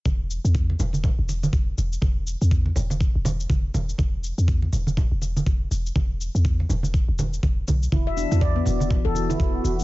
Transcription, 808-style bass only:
0.06 0.39 E1 medium
0.45 0.75 E2 medium
0.79 1.13 E1 loud
1.19 1.49 E1 loud
1.53 1.73 E1 medium
1.78 1.97 E1 medium
2.02 2.36 E1 medium
2.42 2.72 E2 medium
2.76 3.10 E1 loud
3.15 3.46 E1 loud
3.50 3.69 E1 medium
3.74 3.94 E1 medium
3.99 4.32 E1 medium
4.38 4.69 E2 medium
4.73 5.06 E1 loud
5.12 5.42 E1 loud
5.46 5.66 E1 medium
5.71 5.91 E1 medium
5.96 6.29 E1 medium
6.35 6.66 E2 medium
6.69 7.03 E1 loud
7.08 7.39 E1 loud
7.43 7.63 E1 loud
7.68 7.88 B1 medium
7.92 8.26 E1 loud
8.32 8.62 E2 medium
8.67 9.00 E1 loud
9.05 9.36 E1 loud
9.40 9.60 E1 medium
9.64 9.83 E1 medium

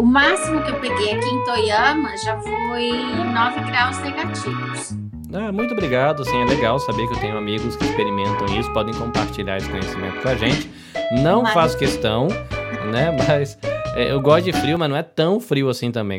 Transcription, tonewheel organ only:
0.21 1.07 A3 medium
0.21 1.07 C#4 medium
0.21 1.07 D#4 medium
0.21 1.07 F#4 medium
2.90 3.75 C#4 medium
2.90 3.75 D#4 medium
2.90 3.75 F#4 medium
2.90 3.75 A4 medium
3.80 4.82 C#4 medium
3.80 4.82 D#4 medium
3.80 4.82 F#4 medium
3.80 4.82 A4 medium
8.26 8.46 G#3 medium
8.26 8.46 B3 medium
8.26 8.46 D4 medium
8.26 8.46 F#4 medium
9.61 10.45 G#3 medium
9.61 10.45 B3 medium
9.61 10.45 D4 medium
9.61 10.45 F#4 medium
12.50 12.91 G#3 medium
12.50 12.91 B3 medium
12.50 12.91 D4 medium
12.50 12.91 F#4 medium

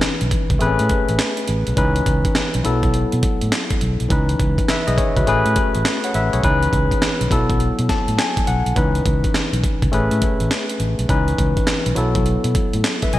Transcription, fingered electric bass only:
0.03 muted fingered electric bass stroke soft
0.22 0.30 B1 medium
0.50 0.59 C#2 medium
0.61 0.76 A1 loud
0.80 0.88 A2 loud
1.09 1.17 A1 medium
1.49 1.64 A1 medium
1.68 1.76 B1 loud
1.77 2.01 C#2 loud
2.07 2.21 C#2 medium
2.37 muted fingered electric bass stroke soft
2.55 2.63 B1 medium
2.65 3.04 B1 loud
3.13 3.21 B2 medium
3.43 3.51 A2 medium
3.82 3.97 B1 medium
4.01 4.09 B1 medium
4.11 4.34 C#2 loud
4.40 4.55 C#2 medium
4.69 muted fingered electric bass stroke soft
4.88 4.96 B1 medium
5.17 5.25 C#2 medium
5.27 5.42 A1 loud
5.46 5.54 A2 loud
5.75 5.83 A1 medium
6.15 6.30 A1 medium
6.34 6.42 B1 medium
6.44 6.67 C#2 loud
6.73 6.88 C#2 medium
7.03 muted fingered electric bass stroke soft
7.21 7.29 B1 medium
7.31 7.69 B1 medium
7.79 7.87 B2 loud
8.08 8.16 A2 medium
8.48 8.63 B1 medium
8.66 8.74 B1 medium
8.77 9.00 C#2 loud
9.06 9.21 C#2 medium
9.34 muted fingered electric bass stroke soft
9.53 9.61 B1 medium
9.83 9.91 C#2 medium
9.93 10.08 A1 loud
10.11 10.20 A2 loud
10.40 10.49 A1 medium
10.80 10.95 A1 medium
10.99 11.07 B1 medium
11.09 11.33 C#2 loud
11.39 11.54 C#2 medium
11.68 muted fingered electric bass stroke soft
11.86 11.95 B1 medium
11.97 12.35 B1 medium
12.44 12.53 B2 loud
12.74 12.82 A2 medium
13.14 13.18 B1 medium

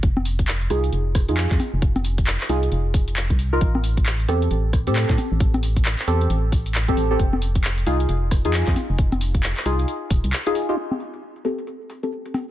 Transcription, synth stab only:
0.70 0.81 D#4 medium
0.70 0.81 F4 medium
0.70 0.81 G#4 medium
1.29 2.47 D#4 medium
1.29 2.47 F4 medium
1.29 2.47 G#4 medium
2.49 2.66 D#4 medium
2.49 2.66 F4 medium
2.49 2.66 G#4 medium
3.53 3.60 D#4 loud
3.53 3.60 F4 medium
3.53 3.60 A#4 loud
4.28 4.40 C4 medium
4.28 4.40 G4 medium
4.28 4.40 A4 medium
4.87 6.06 C4 medium
4.87 6.06 G4 medium
4.87 6.06 A4 medium
6.08 6.24 C4 medium
6.08 6.24 G4 medium
6.08 6.24 A4 medium
6.88 7.01 C4 medium
6.88 7.01 G4 medium
6.88 7.01 A4 loud
7.11 7.18 C4 medium
7.11 7.18 G4 medium
7.11 7.18 A4 medium
7.87 7.98 D#4 medium
7.87 7.98 F4 medium
7.87 7.98 G#4 medium
8.45 9.64 D#4 medium
8.45 9.64 F4 medium
8.45 9.64 G#4 medium
9.66 9.82 D#4 medium
9.66 9.82 F4 medium
9.66 9.82 G#4 medium
10.47 10.59 D#4 medium
10.47 10.59 F4 medium
10.47 10.59 G#4 loud
10.69 10.76 D#4 medium
10.69 10.76 F4 medium
10.69 10.76 G4 medium
11.45 11.56 C4 medium
11.45 11.56 G4 medium
11.45 11.56 A4 medium
12.03 12.51 C4 medium
12.03 12.51 G4 medium
12.03 12.51 A4 medium

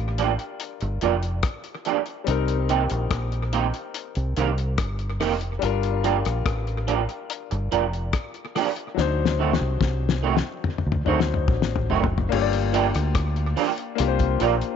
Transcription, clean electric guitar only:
0.18 0.30 F3 medium
0.18 0.30 A#3 medium
0.18 0.30 D4 medium
0.18 0.31 G4 medium
0.82 muted clean electric guitar stroke soft
1.02 1.14 F3 medium
1.02 1.14 A#3 medium
1.02 1.14 D4 medium
1.02 1.14 G4 medium
1.86 1.97 F3 medium
1.86 1.98 A#3 medium
1.86 1.98 D4 medium
1.86 1.98 G4 medium
2.69 2.81 D#3 medium
2.69 2.81 A#3 medium
2.69 2.81 C4 medium
2.69 2.81 G4 medium
3.53 3.65 D#3 medium
3.53 3.65 A#3 medium
3.53 3.65 C4 medium
3.53 3.65 G4 medium
4.37 4.49 D#3 medium
4.37 4.49 A#3 medium
4.37 4.49 C4 medium
4.37 4.49 G4 medium
5.20 5.32 D#3 medium
5.20 5.32 A#3 medium
5.20 5.32 C4 medium
5.20 5.33 G4 medium
6.04 6.16 F3 medium
6.04 6.16 A#3 medium
6.04 6.16 D4 medium
6.04 6.16 G4 medium
6.87 6.99 F3 medium
6.87 7.00 A#3 medium
6.87 7.00 D4 medium
6.87 7.00 G4 medium
7.51 muted clean electric guitar stroke soft
7.72 7.83 F3 medium
7.72 7.83 A#3 medium
7.72 7.84 D4 medium
7.72 7.84 G4 medium
8.55 8.67 F3 medium
8.55 8.67 A#3 medium
8.55 8.68 D4 medium
8.55 8.68 G4 loud
9.39 9.51 D#3 medium
9.39 9.51 A3 medium
9.39 9.51 C4 medium
9.39 9.52 F#4 medium
10.23 10.34 D#3 medium
10.23 10.35 A3 medium
10.23 10.35 C4 medium
10.23 10.35 F#4 medium
11.07 11.18 D#3 medium
11.07 11.18 A3 medium
11.07 11.19 C4 medium
11.07 11.19 F#4 medium
11.90 12.02 D#3 medium
11.90 12.02 A3 medium
11.90 12.02 C4 medium
11.90 12.02 F#4 medium
12.73 12.85 F3 medium
12.73 12.85 A#3 medium
12.73 12.85 D4 medium
12.73 12.86 G4 loud
13.56 13.68 F3 medium
13.56 13.69 A#3 medium
13.56 13.69 D4 medium
13.56 13.69 G4 medium
14.40 14.52 F3 medium
14.40 14.52 A#3 medium
14.40 14.53 D4 medium
14.40 14.53 G4 medium

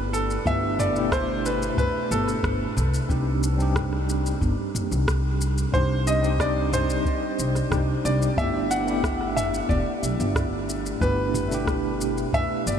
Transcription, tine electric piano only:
0.00 0.41 A3 medium
0.00 0.42 B3 medium
0.00 0.42 D4 medium
0.00 0.43 E4 medium
0.00 0.44 G4 medium
0.45 0.91 A3 medium
0.45 0.92 B3 medium
0.45 0.92 D4 medium
0.45 0.92 E4 medium
0.45 0.93 G4 medium
0.93 2.75 B2 medium
0.93 2.74 A3 medium
0.93 2.75 D4 medium
0.97 2.76 E4 medium
0.97 2.77 G4 medium
3.08 3.55 G3 medium
3.08 3.55 C4 medium
3.08 3.56 D4 medium
3.08 3.56 D#4 medium
3.08 3.56 G4 medium
3.56 5.68 G3 medium
3.56 5.69 C4 medium
3.56 5.70 D4 medium
3.61 5.71 D#4 medium
3.61 5.71 G4 loud
5.72 6.19 G3 medium
5.72 6.19 C4 medium
5.72 6.19 D4 medium
5.72 6.20 D#4 medium
5.72 6.20 G4 medium
6.20 7.67 G3 medium
6.20 7.68 C4 medium
6.20 7.68 D4 medium
6.25 7.69 D#4 medium
6.25 7.70 G4 medium
7.70 7.85 G3 medium
7.70 7.85 C4 medium
7.70 7.86 D4 medium
7.70 7.86 D#4 medium
7.70 7.86 G4 medium
8.36 8.83 A3 medium
8.36 8.83 B3 medium
8.36 8.83 D4 medium
8.36 8.84 E4 medium
8.36 8.84 G4 medium
8.85 10.96 A3 medium
8.85 10.97 B3 medium
8.85 10.98 D4 medium
8.89 10.99 E4 medium
8.89 10.99 G4 medium
11.00 11.47 A3 medium
11.00 11.47 B3 medium
11.00 11.47 D4 medium
11.00 11.48 E4 medium
11.00 11.48 G4 medium
11.48 12.78 B2 medium
11.48 12.78 A3 medium
11.48 12.78 D4 medium
11.53 12.78 E4 medium
11.53 12.78 G4 medium

